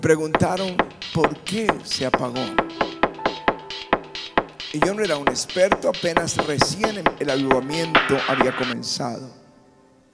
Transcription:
0.35 kick, closed hi-hat
0.46 closed hi-hat
0.57 open hi-hat
0.68 closed hi-hat
0.79 kick, closed hi-hat
0.91 closed hi-hat
1.02 open hi-hat
1.13 closed hi-hat
1.24 kick, closed hi-hat
1.35 closed hi-hat
1.47 open hi-hat
1.58 closed hi-hat
1.69 kick, closed hi-hat
1.80 closed hi-hat
1.91 open hi-hat
2.03 closed hi-hat
2.14 kick, closed hi-hat
2.25 closed hi-hat
2.36 open hi-hat
2.47 closed hi-hat
2.58 kick, closed hi-hat
2.70 open hi-hat
2.81 kick, open hi-hat
2.92 closed hi-hat
3.03 kick, closed hi-hat
3.14 closed hi-hat
3.26 kick, open hi-hat
3.37 closed hi-hat
3.48 kick, closed hi-hat
3.59 closed hi-hat
3.70 open hi-hat
3.82 closed hi-hat
3.93 kick, closed hi-hat
4.04 closed hi-hat
4.15 open hi-hat
4.26 closed hi-hat
4.38 kick, closed hi-hat
4.49 closed hi-hat
4.60 open hi-hat
4.71 closed hi-hat
4.82 kick, closed hi-hat
4.94 closed hi-hat
5.05 open hi-hat
5.16 closed hi-hat
5.27 kick, closed hi-hat
5.38 closed hi-hat
5.49 open hi-hat
5.61 closed hi-hat
5.72 kick, closed hi-hat
5.83 closed hi-hat
5.94 open hi-hat
6.05 closed hi-hat
6.17 kick, closed hi-hat
6.28 open hi-hat
6.39 kick, open hi-hat
6.50 closed hi-hat
6.61 kick, closed hi-hat
6.73 closed hi-hat
6.84 kick, open hi-hat
6.95 closed hi-hat
7.06 kick, closed hi-hat
7.17 closed hi-hat
7.29 open hi-hat
7.40 closed hi-hat
7.51 kick, closed hi-hat
7.62 closed hi-hat
7.73 open hi-hat
7.85 closed hi-hat
7.96 kick, clap, closed hi-hat
8.07 closed hi-hat
8.18 open hi-hat
8.29 closed hi-hat
8.41 kick, closed hi-hat
8.52 closed hi-hat
8.63 open hi-hat

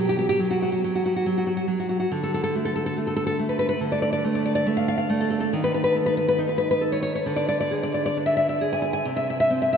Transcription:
Already playing: B2 F#3
0.09 G4
0.19 G4
0.29 G4
0.40 F#3
0.51 F#4
0.62 F#4
0.72 F#4
0.84 F#3
0.95 F#4
1.06 F#4
1.16 F#4
1.26 F#3
1.38 F#4
1.47 F#4
1.57 F#4
1.68 F#3
1.80 F#4
1.89 F#4
2.00 F#4
2.12 D3
2.24 A4
2.34 A4
2.44 A4
2.55 A3
2.65 A4
2.76 A4
2.86 A4
2.97 A3
3.07 A4
3.16 A4
3.27 A4
3.39 A3
3.49 B4
3.59 B4
3.69 B4
3.81 D3
3.92 D5
4.02 D5
4.13 D5
4.24 A3
4.35 D5
4.45 D5
4.55 D5
4.67 A3
4.77 F5
4.88 F5
4.98 F5
5.10 A3
5.21 A4
5.30 A4
5.40 A4
5.53 D#3
5.64 B4
5.74 B4
5.84 B4
5.95 A4
6.06 B4
6.17 B4
6.29 B4
6.38 D#4
6.49 B4
6.58 B4
6.71 B4
6.81 A4
6.92 C#5
7.03 C#5
7.15 C#5
7.26 D3
7.36 D5
7.49 D5
7.60 D5
7.71 G#4
7.83 D5
7.94 D5
8.06 D5
8.17 D4
8.26 E5
8.37 E5
8.49 E5
8.61 G#4
8.73 G#5
8.82 G#5
8.93 G#5
9.05 C3
9.16 E5
9.30 E5
9.40 E5
9.51 C4
9.62 E5
9.73 E5

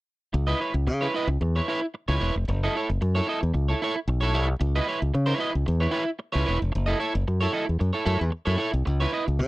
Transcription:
0.33 C#2, muted clean electric guitar stroke
0.47 E4 B4 D#5
0.60 E4 B4 C#5
0.74 C#2, muted clean electric guitar stroke
0.87 C#3, muted clean electric guitar stroke
1.01 E4 B4 C#5
1.14 E4 B4 D#5
1.27 C#2, muted clean electric guitar stroke
1.41 E2, muted clean electric guitar stroke
1.56 E4 B4 C#5
1.68 E4 B4 C#5
1.81 muted clean electric guitar stroke
1.94 muted clean electric guitar stroke
2.08 C#2 E4 B4 C#5
2.20 E1 E4 B4 C#5
2.36 F1, muted clean electric guitar stroke
2.48 F#1, muted clean electric guitar stroke
2.64 E4 A4 D#5
2.75 E4 A4 C#5
2.89 F#1, muted clean electric guitar stroke
3.01 F#2, muted clean electric guitar stroke
3.15 E4 A4 C#5
3.27 E4 A4 D#5
3.41 E2, muted clean electric guitar stroke
3.54 C#2, muted clean electric guitar stroke
3.69 E4 A4 C#5
3.82 E4 A4 C#5
3.96 muted clean electric guitar stroke
4.08 B1, muted clean electric guitar stroke
4.21 E4 A4 C#5
4.34 C2 E4 A4 C#5
4.49 muted clean electric guitar stroke
4.60 C#2, muted clean electric guitar stroke
4.76 E4 B4 D#5
4.87 E4 B4 C#5
5.01 C#2, muted clean electric guitar stroke
5.14 C#3, muted clean electric guitar stroke
5.26 E4 B4 C#5
5.38 E4 B4 D#5
5.53 C#2, muted clean electric guitar stroke
5.66 E2, muted clean electric guitar stroke
5.80 E4 B4 C#5
5.91 E4 B4 C#5
6.05 muted clean electric guitar stroke
6.19 muted clean electric guitar stroke
6.32 C#2 E4 B4 C#5
6.46 E1 E4 B4 C#5
6.60 F1, muted clean electric guitar stroke
6.72 F#1, muted clean electric guitar stroke
6.86 E4 A4 D#5
6.99 E4 A4 C#5
7.14 F#1, muted clean electric guitar stroke
7.28 F#2, muted clean electric guitar stroke
7.41 E4 A4 C#5
7.53 E4 A4 D#5
7.66 E2, muted clean electric guitar stroke
7.79 F#2, muted clean electric guitar stroke
7.93 E4 A4 C#5
8.05 F#2 E4 A4 C#5
8.20 E2, muted clean electric guitar stroke
8.31 muted clean electric guitar stroke
8.45 F#2 E4 A4 C#5
8.57 E4 A4 C#5
8.72 C2, muted clean electric guitar stroke
8.85 C#2, muted clean electric guitar stroke
9.00 E4 B4 C#5
9.12 E4 B4 D#5
9.26 C#2, muted clean electric guitar stroke
9.39 C#3, muted clean electric guitar stroke

